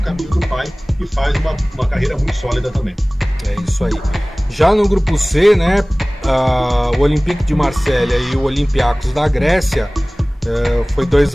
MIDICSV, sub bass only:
0, 0, Header, 1, 2, 480
1, 0, Start_track
1, 0, Tempo, 465116
1, 918, Time_signature, 4, 2, 24, 8
1, 11648, End_track
2, 0, Start_track
2, 0, Title_t, "Sub bass"
2, 0, Program_c, 0, 38
2, 328, Note_on_c, 0, 37, 87
2, 401, Note_off_c, 0, 37, 0
2, 918, Note_on_c, 0, 30, 104
2, 1004, Note_off_c, 0, 30, 0
2, 1158, Note_on_c, 0, 30, 96
2, 1579, Note_off_c, 0, 30, 0
2, 1639, Note_on_c, 0, 30, 101
2, 1725, Note_off_c, 0, 30, 0
2, 2009, Note_on_c, 0, 30, 83
2, 2161, Note_off_c, 0, 30, 0
2, 2249, Note_on_c, 0, 30, 81
2, 2321, Note_off_c, 0, 30, 0
2, 2599, Note_on_c, 0, 30, 105
2, 2685, Note_off_c, 0, 30, 0
2, 2839, Note_on_c, 0, 30, 105
2, 2925, Note_off_c, 0, 30, 0
2, 3078, Note_on_c, 0, 30, 95
2, 3499, Note_off_c, 0, 30, 0
2, 3558, Note_on_c, 0, 30, 99
2, 3645, Note_off_c, 0, 30, 0
2, 3928, Note_on_c, 0, 30, 85
2, 4080, Note_off_c, 0, 30, 0
2, 4169, Note_on_c, 0, 30, 80
2, 4241, Note_off_c, 0, 30, 0
2, 4519, Note_on_c, 0, 30, 104
2, 4605, Note_off_c, 0, 30, 0
2, 4759, Note_on_c, 0, 30, 96
2, 4845, Note_off_c, 0, 30, 0
2, 4999, Note_on_c, 0, 30, 91
2, 5419, Note_off_c, 0, 30, 0
2, 5479, Note_on_c, 0, 30, 99
2, 5565, Note_off_c, 0, 30, 0
2, 5849, Note_on_c, 0, 30, 88
2, 6001, Note_off_c, 0, 30, 0
2, 6089, Note_on_c, 0, 30, 79
2, 6161, Note_off_c, 0, 30, 0
2, 6439, Note_on_c, 0, 30, 103
2, 6525, Note_off_c, 0, 30, 0
2, 6679, Note_on_c, 0, 30, 98
2, 6765, Note_off_c, 0, 30, 0
2, 6919, Note_on_c, 0, 30, 96
2, 7339, Note_off_c, 0, 30, 0
2, 7398, Note_on_c, 0, 30, 95
2, 7484, Note_off_c, 0, 30, 0
2, 7768, Note_on_c, 0, 30, 84
2, 7920, Note_off_c, 0, 30, 0
2, 8008, Note_on_c, 0, 30, 79
2, 8081, Note_off_c, 0, 30, 0
2, 8357, Note_on_c, 0, 30, 105
2, 8444, Note_off_c, 0, 30, 0
2, 8598, Note_on_c, 0, 30, 100
2, 8684, Note_off_c, 0, 30, 0
2, 8838, Note_on_c, 0, 30, 92
2, 9259, Note_off_c, 0, 30, 0
2, 9318, Note_on_c, 0, 30, 97
2, 9405, Note_off_c, 0, 30, 0
2, 9688, Note_on_c, 0, 30, 85
2, 9840, Note_off_c, 0, 30, 0
2, 9929, Note_on_c, 0, 30, 80
2, 10002, Note_off_c, 0, 30, 0
2, 10278, Note_on_c, 0, 30, 105
2, 10364, Note_off_c, 0, 30, 0
2, 10518, Note_on_c, 0, 30, 103
2, 10605, Note_off_c, 0, 30, 0
2, 10758, Note_on_c, 0, 30, 89
2, 11179, Note_off_c, 0, 30, 0
2, 11239, Note_on_c, 0, 30, 97
2, 11325, Note_off_c, 0, 30, 0
2, 11610, Note_on_c, 0, 30, 81
2, 11648, Note_off_c, 0, 30, 0
2, 11648, End_track
0, 0, End_of_file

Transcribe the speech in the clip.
caminho do pai e faz uma, uma carreira muito sólida também. É isso aí. Já no grupo C, né, uh, o Olympique de Marselha e o Olympiacos da Grécia uh, foi 2